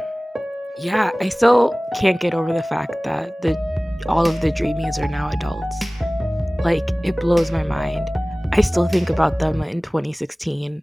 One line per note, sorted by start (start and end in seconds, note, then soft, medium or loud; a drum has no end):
0.00 0.33 D#5 medium
0.35 0.90 C#5 loud
0.94 1.12 B4 medium
1.14 1.50 C#5 medium
1.52 1.70 D#5 medium
1.72 1.90 E5 medium
1.92 2.47 F#5 medium
2.50 2.87 E5 medium
2.89 3.44 C#5 medium
3.47 3.68 G#1 loud
3.47 4.02 D#5 loud
3.47 kick loud
3.67 3.76 D#2 loud
3.77 4.42 G#1 loud
3.77 kick loud
4.05 4.23 C#5 medium
4.25 4.62 D#5 medium
4.25 snare loud
4.45 5.01 G#1 loud
4.45 kick medium
4.64 4.82 E5 medium
4.83 5.01 F#5 medium
5.03 5.31 G#1 loud
5.03 5.58 G#5 loud
5.03 kick loud
5.33 5.98 G#1 loud
5.33 kick loud
5.62 5.98 F#5 medium
5.81 snare loud
6.00 6.19 G#1 loud
6.00 6.18 E5 medium
6.00 kick medium
6.20 6.39 G#2 loud
6.20 6.57 D#5 medium
6.20 kick medium
6.40 6.58 D#2 loud
6.40 kick loud
6.59 6.80 A1 loud
6.59 7.14 C#5 loud
6.59 kick loud
6.79 6.88 C#2 loud
6.88 7.54 A1 loud
6.88 kick loud
7.17 7.35 B4 medium
7.37 7.74 C#5 medium
7.37 snare loud
7.57 8.13 G#1 loud
7.57 kick medium
7.76 7.94 D#5 medium
7.95 8.13 E5 medium
8.15 8.43 A1 loud
8.15 8.70 F#5 medium
8.15 kick loud
8.44 9.10 E2 loud
8.44 kick loud
8.74 9.10 E5 medium
8.93 snare loud
9.12 9.31 A1 loud
9.12 9.63 C#5 medium
9.12 kick medium
9.32 9.51 A1 loud
9.32 kick medium
9.51 9.63 A2 loud
9.51 kick loud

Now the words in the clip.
Yeah, I still can't get over the fact that the all of the dreamies are now adults. Like it blows my mind. I still think about them in 2016,